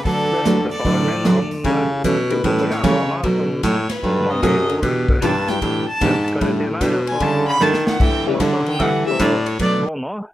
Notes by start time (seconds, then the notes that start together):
0.05 D3 F#3 A3 D4 F#4 A4 B4, kick, open hi-hat
0.45 D3 F#3 A3 B3 D4 F#4 A4 B4, snare, closed hi-hat
0.71 A4 D5, open hi-hat
0.85 A2 D3 F#3 A3 D4 F#4 B4, kick, open hi-hat
1.25 D3 F#3 A3 D4 F#4 B4, snare, closed hi-hat
1.51 open hi-hat
1.64 C#3 E3 G3 A3 C#4 E4 G4 A4, kick, ride
2.04 B2 E3 G3 C#4 E4 A4 C#5, kick, hi-hat pedal, ride
2.30 A3 C#4 E4 G4 B4, ride
2.44 A2 E3 G3 C#4 E4 A4, kick, ride
2.57 snare
2.70 C#5, snare
2.83 C#3 E3 G3 C#4 E4 A4, kick, hi-hat pedal, ride
3.23 B2 F#3 A3 D#4 F#4, kick, ride
3.63 A2 B2 F#3 A3 D#4 F#4 C#5, kick, hi-hat pedal, ride
3.89 A2 B4, snare, ride
4.03 G2 B2 F#3 A3 D#4 F#4, kick
4.30 D#5
4.42 F#2 B2 F#3 A3 B3 D#4 F#4 A4, kick, hi-hat pedal, ride
4.69 ride
4.82 B2 E3 B3 D4 G4, kick, ride
5.09 kick
5.22 G2 B2 E3 F#3 A#3 B3 C#4 D4 D#4 F4 G4 A5, kick, hi-hat pedal, ride
5.48 F#3 G3 B3 D4 E4 G5, snare, ride
5.61 A2 B2 E3 B3 D4 G4, kick, ride
5.88 A5
6.01 G#2 B2 E3 B3 D4 G4, kick, hi-hat pedal, ride
6.28 ride
6.41 A2 D3 G3 A3 D4 E4 G4 A4, kick, ride
6.81 B2 D3 G3 D4 E4 A4, kick, hi-hat pedal, ride
7.07 G#5, ride
7.20 C#3 D3 G3 D4 E4 A4 A5, kick, ride
7.48 B5
7.60 D3 D#3 G3 D4 E4 A4 A5, snare, hi-hat pedal
7.73 snare
7.87 F#5, snare
8.00 D3 E3 G3 D4 E4 A4 G5, kick, crash
8.27 G3 A3 D4 E4 G4 B4
8.40 D3 G3 D4 E4 A4 D5, kick, hi-hat pedal, ride
8.66 G5, ride
8.80 D3 E3 G3 D4 E4 A4 F#5, kick, ride
9.06 G3 A3 D4 E4 G4 E5
9.19 A2 D3 G3 D4 E4 A4 D5, kick, hi-hat pedal, ride
9.46 C#5, ride
9.59 B2 F#3 A3 D4 F#4 D5, kick, ride